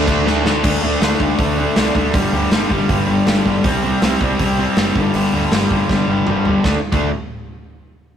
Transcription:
0.00 0.62 D3 loud
0.00 0.63 A3 medium
0.00 0.63 D4 loud
0.07 0.24 D2 medium
0.07 0.25 D3 medium
0.07 0.25 A3 medium
0.07 0.26 D4 medium
0.07 kick loud
0.07 crash medium
0.26 0.43 D2 medium
0.26 0.43 D3 medium
0.26 0.44 A3 medium
0.26 0.45 D4 loud
0.26 snare medium
0.44 0.64 D2 medium
0.44 0.62 D3 medium
0.44 0.63 A3 medium
0.44 0.63 D4 medium
0.44 snare medium
0.63 0.76 D2 loud
0.63 0.81 D3 medium
0.63 0.82 A3 medium
0.63 0.83 D4 loud
0.63 kick loud
0.63 crash loud
0.82 0.95 D2 medium
0.82 1.00 D3 medium
0.82 1.00 A3 medium
0.82 1.02 D4 medium
1.01 1.14 D2 medium
1.01 1.18 D3 medium
1.01 1.19 A3 medium
1.01 1.21 D4 medium
1.01 snare loud
1.01 open hi-hat soft
1.20 1.32 D2 medium
1.20 1.37 D3 loud
1.20 1.38 A3 loud
1.20 1.39 D4 loud
1.20 kick medium
1.39 1.64 D2 medium
1.39 1.56 D3 medium
1.39 1.57 A3 medium
1.39 1.58 D4 medium
1.39 kick loud
1.39 open hi-hat medium
1.58 1.75 D3 medium
1.58 1.76 A3 loud
1.58 1.77 D4 medium
1.76 1.89 C2 medium
1.76 1.94 D3 medium
1.76 1.95 A3 medium
1.76 1.95 D4 medium
1.76 snare loud
1.76 open hi-hat soft
1.95 2.15 D2 medium
1.95 2.13 D3 medium
1.95 2.13 A3 medium
1.95 2.14 D4 medium
1.95 kick medium
2.14 2.26 G1 medium
2.14 2.31 G2 medium
2.14 2.32 D3 medium
2.14 2.34 G3 loud
2.14 kick loud
2.14 open hi-hat medium
2.32 2.45 D2 medium
2.32 2.50 G2 medium
2.32 2.51 D3 medium
2.32 2.52 G3 medium
2.51 2.64 G1 loud
2.51 2.69 G2 medium
2.51 2.70 D3 medium
2.51 2.71 G3 medium
2.51 snare loud
2.51 open hi-hat medium
2.70 2.83 G1 medium
2.70 2.87 G2 loud
2.70 2.88 D3 loud
2.70 2.90 G3 loud
2.70 kick medium
2.89 3.02 G1 medium
2.89 3.06 G2 medium
2.89 3.07 D3 medium
2.89 3.08 G3 medium
2.89 kick loud
2.89 open hi-hat medium
3.07 3.21 G1 medium
3.07 3.26 G2 medium
3.07 3.26 D3 loud
3.07 3.28 G3 loud
3.27 3.39 G1 medium
3.27 3.45 G2 medium
3.27 3.45 D3 medium
3.27 3.47 G3 medium
3.27 snare loud
3.27 open hi-hat medium
3.45 3.58 G1 medium
3.45 3.63 G2 medium
3.45 3.64 D3 medium
3.45 3.65 G3 loud
3.45 kick medium
3.64 3.77 C2 loud
3.64 3.82 C3 medium
3.64 3.84 G3 medium
3.64 3.84 C4 loud
3.64 kick loud
3.64 open hi-hat medium
3.83 3.95 C2 medium
3.83 4.01 C3 medium
3.83 4.03 G3 medium
3.83 4.03 C4 medium
4.02 4.14 C2 medium
4.02 4.20 C3 medium
4.02 4.22 G3 medium
4.02 4.22 C4 medium
4.02 snare loud
4.02 open hi-hat soft
4.21 4.33 C2 medium
4.21 4.39 C3 loud
4.21 4.39 G3 loud
4.21 4.40 C4 loud
4.21 kick medium
4.39 4.65 C2 medium
4.39 4.57 C3 medium
4.39 4.58 G3 medium
4.39 4.58 C4 medium
4.39 kick loud
4.39 open hi-hat medium
4.58 4.76 C3 medium
4.58 4.77 G3 medium
4.58 4.77 C4 loud
4.77 4.90 F#1 medium
4.77 4.95 C3 medium
4.77 4.95 G3 medium
4.77 4.95 C4 medium
4.77 snare loud
4.77 open hi-hat medium
4.95 5.08 G1 medium
4.95 5.13 G2 medium
4.95 5.14 D3 loud
4.95 5.14 G3 medium
4.95 kick medium
5.14 5.27 G1 medium
5.14 5.32 G2 medium
5.14 5.33 D3 medium
5.14 5.33 G3 medium
5.14 open hi-hat medium
5.33 5.45 D2 medium
5.33 5.51 G2 medium
5.33 5.52 D3 medium
5.33 5.53 G3 medium
5.51 5.65 G1 medium
5.51 5.70 G2 medium
5.51 5.71 D3 medium
5.51 5.71 G3 medium
5.51 snare loud
5.51 open hi-hat medium
5.70 5.83 G1 medium
5.70 5.88 G2 loud
5.70 5.89 D3 loud
5.70 5.90 G3 loud
5.70 kick medium
5.89 6.02 G1 medium
5.89 6.07 G2 medium
5.89 6.08 D3 medium
5.89 6.09 G3 medium
5.89 kick loud
5.89 snare medium
6.08 6.21 G1 medium
6.08 6.26 G2 medium
6.08 6.27 D3 medium
6.08 6.28 G3 medium
6.08 high tom medium
6.27 6.39 G1 medium
6.27 6.45 G2 medium
6.27 6.45 D3 medium
6.27 6.46 G3 medium
6.27 mid tom medium
6.45 6.58 G1 medium
6.45 6.64 G2 medium
6.45 6.63 D3 medium
6.45 6.64 G3 medium
6.45 floor tom medium
6.64 6.75 D2 medium
6.64 6.76 D3 medium
6.64 6.76 A3 medium
6.64 6.77 D4 medium
6.64 kick loud
6.64 snare medium
6.92 7.10 D2 medium
6.92 7.08 D3 medium
6.92 7.08 A3 medium
6.92 7.08 D4 medium
6.92 kick loud
6.92 crash medium

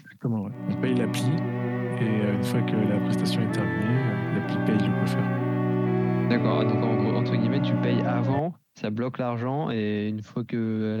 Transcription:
0.54 4.40 B2 soft
0.54 1.07 F#3 soft
0.54 1.50 D4 soft
0.54 2.49 F#4 soft
1.06 2.56 G3 soft
1.53 2.02 B3 soft
2.03 2.56 B3 soft
2.52 3.52 F#3 soft
2.52 3.52 D4 soft
2.52 3.50 F#4 soft
3.48 4.46 E3 soft
3.48 4.46 E4 soft
3.48 3.97 A4 soft
3.96 5.38 G4 soft
4.43 8.06 B2 soft
4.43 5.38 F#3 soft
4.43 4.91 D4 soft
4.93 5.40 C#4 soft
5.37 6.30 F#3 soft
5.37 5.88 D4 soft
5.37 6.31 F#4 soft
5.86 6.32 E4 soft
6.31 6.80 A3 soft
6.31 7.27 D4 soft
6.31 7.27 F#4 soft
6.78 7.28 G3 soft
7.26 8.10 F#3 soft
7.26 8.34 C#4 soft
7.26 8.10 D4 soft
8.30 8.39 F#2 soft
8.30 8.39 B2 soft
8.30 8.39 B3 soft
8.30 8.39 D4 soft

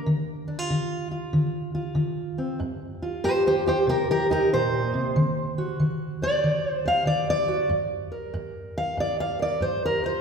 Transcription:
0.06 0.65 D3 medium
0.48 0.59 D4 soft
0.59 1.10 F4 soft
0.70 1.29 D3 medium
1.11 1.73 F4 soft
1.33 1.92 D3 medium
1.75 2.58 F4 medium
1.95 2.55 D3 medium
2.38 2.58 C4 soft
2.60 3.20 G2 medium
3.02 3.65 F4 medium
3.24 3.84 G2 medium
3.24 3.31 G4 medium
3.24 3.46 C5 loud
3.47 3.60 G4 medium
3.47 3.67 C5 medium
3.66 3.86 F4 soft
3.66 3.77 G4 medium
3.66 3.89 C5 loud
3.87 4.47 C3 medium
3.87 3.96 G4 medium
3.87 4.10 A#4 loud
4.11 4.23 G4 medium
4.11 4.31 A#4 loud
4.30 5.13 D#4 medium
4.30 4.41 G4 medium
4.30 4.53 A#4 loud
4.53 4.94 A#2 medium
4.53 5.80 C5 loud
4.94 5.16 C3 medium
5.16 5.75 D3 medium
5.58 7.47 F#4 soft
5.80 6.39 D3 medium
6.22 6.70 C5 medium
6.22 6.70 D5 loud
6.44 7.03 D3 medium
6.70 6.85 C5 loud
6.85 7.69 C5 soft
6.85 7.07 F5 loud
7.05 7.66 D3 medium
7.05 7.28 D5 medium
7.30 7.72 D5 loud
7.48 7.68 F#4 soft
7.69 8.30 G2 medium
8.12 9.39 A#4 soft
8.34 8.94 G2 medium
8.78 8.99 F5 loud
8.97 9.57 G2 medium
8.97 9.20 D5 loud
9.20 9.41 F5 loud
9.39 9.62 A#4 soft
9.39 9.63 D5 medium
9.60 10.20 G2 medium
9.60 9.84 C5 medium
9.86 10.05 A#4 loud
10.04 10.20 F4 soft
10.04 10.20 C5 medium

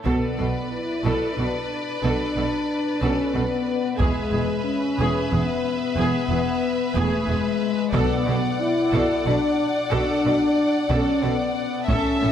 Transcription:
0.04 0.14 B1 soft
0.04 0.14 B2 soft
0.04 1.01 B2 soft
0.04 0.67 B3 soft
0.04 0.36 A4 soft
0.04 3.97 B4 soft
0.04 3.97 D5 soft
0.04 taiko soft
0.37 0.47 B1 soft
0.37 0.47 B2 soft
0.37 0.45 A4 soft
0.72 1.38 E4 medium
1.05 1.13 B1 soft
1.05 1.13 B2 soft
1.05 1.36 A4 soft
1.35 1.45 B1 soft
1.35 1.47 B2 soft
1.35 2.00 D4 soft
1.35 1.45 A4 soft
2.02 2.11 B1 soft
2.02 2.12 B2 soft
2.02 2.99 D4 medium
2.02 2.34 A4 soft
2.36 2.45 B1 soft
2.36 2.44 B2 soft
2.36 2.45 A4 soft
3.00 3.11 B1 soft
3.00 3.10 B2 soft
3.00 3.34 C#4 medium
3.00 3.32 A4 soft
3.34 3.43 B1 soft
3.34 3.43 B2 soft
3.34 4.00 B3 medium
3.34 3.42 A4 soft
3.98 4.08 E1 soft
3.98 4.08 E2 medium
3.98 4.66 G#3 soft
3.98 4.30 G#4 soft
3.98 7.90 B4 soft
3.98 7.90 E5 soft
3.98 taiko soft
4.32 4.41 E1 soft
4.32 4.41 E2 soft
4.32 4.40 G#4 soft
4.65 5.30 C#4 medium
4.99 5.07 E1 medium
4.99 5.08 E2 soft
4.99 5.30 G#4 soft
5.31 5.40 E1 soft
5.31 5.39 E2 soft
5.31 5.97 B3 soft
5.31 5.41 G#4 soft
5.96 6.05 E1 medium
5.96 6.04 E2 medium
5.96 6.94 B3 medium
5.96 6.28 G#4 soft
6.29 6.37 E1 soft
6.29 6.37 E2 soft
6.29 6.39 G#4 soft
6.95 7.03 E1 medium
6.95 7.04 E2 medium
6.95 7.29 A3 medium
6.95 7.26 G#4 soft
7.27 7.35 E1 soft
7.27 7.36 E2 soft
7.27 7.95 G#3 medium
7.27 7.37 G#4 soft
7.93 8.01 B1 medium
7.93 8.01 B2 medium
7.93 8.88 B2 soft
7.93 8.58 B3 medium
7.93 8.25 A4 medium
7.93 11.84 D5 medium
7.93 11.84 F#5 soft
7.93 taiko soft
8.27 8.35 B1 soft
8.27 8.35 B2 soft
8.27 8.37 A4 soft
8.61 9.26 E4 medium
8.93 9.01 B1 medium
8.93 9.01 B2 medium
8.93 9.23 A4 soft
8.93 taiko soft
9.25 9.33 B1 soft
9.25 9.35 B2 soft
9.25 9.77 D4 medium
9.25 9.35 A4 soft
9.91 10.00 B1 medium
9.91 9.99 B2 medium
9.91 10.89 D4 medium
9.91 10.22 A4 medium
10.25 10.33 B1 soft
10.25 10.33 B2 soft
10.25 10.34 A4 soft
10.90 10.99 B1 medium
10.90 10.98 B2 medium
10.90 11.22 C#4 medium
10.90 11.21 A4 soft
11.22 11.31 B1 soft
11.22 11.30 B2 soft
11.22 11.89 B3 medium
11.22 11.32 A4 soft
11.87 11.98 A1 medium
11.87 11.96 A2 medium
11.87 12.31 C#4 medium
11.87 12.20 A4 medium
11.87 12.31 E5 medium
11.87 12.31 A5 soft
11.87 taiko soft
12.22 12.31 A1 soft
12.22 12.30 A2 soft
12.22 12.31 A4 soft

